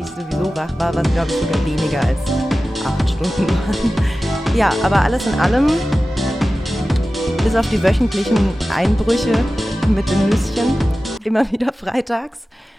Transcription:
Already playing: string machine G4 F#5 D6
0.07 closed hi-hat
0.20 closed hi-hat
0.31 fingered electric bass D2, analog polysynth G3 D4 E4 F#4 E5, closed hi-hat
0.44 closed hi-hat
0.56 closed hi-hat
0.69 fingered electric bass E1, closed hi-hat
0.80 analog polysynth G3 D4 E4 F#4 A4, closed hi-hat
0.93 fingered electric bass D2, closed hi-hat
1.04 fingered electric bass A1, analog polysynth C4 D4 E4 G4 B4, string machine G4 C5 D5 B5, kick, closed hi-hat, tambourine, crash
1.18 closed hi-hat, tambourine
1.29 analog polysynth C4 D4 E4 G4 B4, open hi-hat, tambourine
1.42 fingered electric bass A1, analog polysynth C4 D4 E4 G4 B4, closed hi-hat, tambourine
1.53 analog polysynth C4 D4 E4 G4 B4, kick, snare, closed hi-hat, tambourine
1.67 tambourine
1.78 fingered electric bass A2, open hi-hat, tambourine
1.91 fingered electric bass A1, closed hi-hat, tambourine
2.02 kick, closed hi-hat, tambourine
2.26 fingered electric bass G1, analog polysynth C4 D4 E4 G4 D5, open hi-hat, tambourine
2.40 closed hi-hat, tambourine
2.51 kick, snare, closed hi-hat, tambourine
2.64 fingered electric bass A2, tambourine
2.75 analog polysynth C4 D4 E4 G4 A4, open hi-hat, tambourine
2.88 fingered electric bass G1, closed hi-hat, tambourine
2.99 fingered electric bass A1, analog polysynth A3 C#4 E4 G4 B4, string machine C#5, kick, closed hi-hat, tambourine
3.13 closed hi-hat, tambourine
3.24 analog polysynth A3 C#4 E4 G4 B4, open hi-hat, tambourine
3.37 fingered electric bass A1, analog polysynth A3 C#4 E4 G4 B4, closed hi-hat, tambourine
3.48 analog polysynth A3 C#4 E4 G4 B4, kick, snare, closed hi-hat, tambourine
3.62 tambourine
3.73 fingered electric bass A2, open hi-hat, tambourine
3.86 fingered electric bass A1, closed hi-hat, tambourine
3.97 kick, closed hi-hat, tambourine
4.21 fingered electric bass G1, analog polysynth A3 C#4 E4 G4 E5, open hi-hat, tambourine
4.35 closed hi-hat, tambourine
4.46 kick, snare, closed hi-hat, tambourine
4.59 fingered electric bass A2, tambourine
4.70 analog polysynth A3 C#4 E4 G4 A4, open hi-hat, tambourine
4.83 fingered electric bass G1, closed hi-hat, tambourine
4.94 fingered electric bass D2, analog polysynth A3 C4 E4 F#4 B4, string machine F#4 C5 E5, kick, closed hi-hat, tambourine
5.09 closed hi-hat, tambourine
5.19 analog polysynth A3 C4 E4 F#4 B4, open hi-hat, tambourine
5.32 fingered electric bass D2, analog polysynth A3 C4 E4 F#4 B4, closed hi-hat, tambourine
5.43 analog polysynth A3 C4 E4 F#4, kick, snare, closed hi-hat, tambourine
5.58 tambourine
5.68 fingered electric bass A1, open hi-hat, tambourine
5.81 fingered electric bass D2, closed hi-hat, tambourine
5.92 kick, closed hi-hat, tambourine
6.16 fingered electric bass C2, analog polysynth A3 C4 E4 F#4 D5, open hi-hat, tambourine
6.30 closed hi-hat, tambourine
6.41 kick, snare, closed hi-hat, tambourine
6.54 fingered electric bass E1, tambourine
6.65 analog polysynth G3 D4 E4 F#4 A4, string machine G4 F#5 D6, open hi-hat, tambourine
6.78 fingered electric bass D2, closed hi-hat, tambourine
6.89 fingered electric bass E2, analog polysynth G3 D4 E4 F#4 B4, kick, closed hi-hat, tambourine
7.03 closed hi-hat, tambourine
7.13 analog polysynth G3 D4 E4 F#4 B4, open hi-hat, tambourine
7.26 fingered electric bass E2, analog polysynth G3 D4 E4 F#4 B4, closed hi-hat, tambourine
7.38 analog polysynth G3 D4 E4 F#4 B4, kick, snare, closed hi-hat, tambourine
7.52 tambourine
7.63 fingered electric bass E1, snare, open hi-hat, tambourine
7.76 fingered electric bass E2, closed hi-hat, tambourine
7.87 kick, closed hi-hat, tambourine
8.01 closed hi-hat, tambourine
8.12 open hi-hat, tambourine
8.24 analog polysynth G3 D4 E4 F#4 B4, closed hi-hat, tambourine
8.36 kick, snare, closed hi-hat, tambourine
8.50 tambourine
8.60 fingered electric bass E2, open hi-hat, tambourine
8.74 closed hi-hat, tambourine
8.84 fingered electric bass A1, analog polysynth C4 D4 E4 G4 B4, string machine C5 D5 B5, kick, closed hi-hat, tambourine
8.98 closed hi-hat, tambourine
9.09 analog polysynth C4 D4 E4 G4 B4, open hi-hat, tambourine, high conga
9.22 fingered electric bass A1, analog polysynth C4 D4 E4 G4 B4, closed hi-hat, tambourine
9.33 analog polysynth C4 D4 E4 G4 B4, kick, snare, closed hi-hat, tambourine
9.47 tambourine, high conga
9.58 fingered electric bass A2, open hi-hat, tambourine
9.71 fingered electric bass A1, closed hi-hat, tambourine
9.82 kick, closed hi-hat, tambourine, high conga
10.07 fingered electric bass G1, analog polysynth C4 D4 E4 G4 D5, open hi-hat, tambourine
10.19 closed hi-hat, tambourine, high conga, low conga
10.31 kick, snare, closed hi-hat, tambourine
10.44 fingered electric bass A2, tambourine
10.55 analog polysynth C4 D4 E4 G4 A4, open hi-hat, tambourine
10.69 fingered electric bass G1, closed hi-hat, tambourine, high conga
10.80 fingered electric bass A1, analog polysynth A3 C#4 E4 G4 B4, string machine G4 C#5, kick, closed hi-hat, tambourine
10.94 closed hi-hat, tambourine
11.04 analog polysynth A3 C#4 E4 G4 B4, open hi-hat, tambourine, high conga

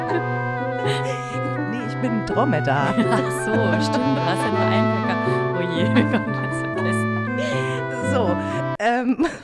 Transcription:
Already playing: french horn B3
0.03 oboe D5
0.08 cello B2, felt piano G#4, oboe C5
0.57 felt piano C4, oboe B4
0.66 oboe C5
0.72 oboe B4
0.84 cello C3, felt piano G#4
1.08 oboe G#4
1.32 cello B2, felt piano C4, oboe G#4
1.56 felt piano D4, oboe F#4
1.80 cello C3, oboe E4
2.05 oboe E4, felt piano E4
2.28 cello B2, felt piano G#4, oboe F#5
2.77 felt piano C4, oboe E5
3.03 cello C3, french horn A3, felt piano F#4
3.26 oboe D5
3.39 oboe G5
3.52 cello A2, felt piano C4
3.79 felt piano D4
4.02 cello C3
4.27 felt piano E4
4.42 oboe D5
4.50 cello A2, felt piano F#4
4.55 oboe E5
5.02 felt piano B3, oboe D5
5.26 cello C3, felt piano F#4
5.53 oboe B4
5.75 cello A2, felt piano C4, oboe C5
6.00 felt piano D4
6.26 cello C3, oboe D5
6.51 felt piano E4
6.75 cello A2, felt piano F#4, oboe D5
7.26 felt piano B3, oboe C5
7.51 cello C3, french horn E4, felt piano G4
7.77 oboe B4
8.02 cello G2, felt piano C4, oboe B4
8.26 felt piano D4, oboe A4
8.51 cello C3, oboe G4

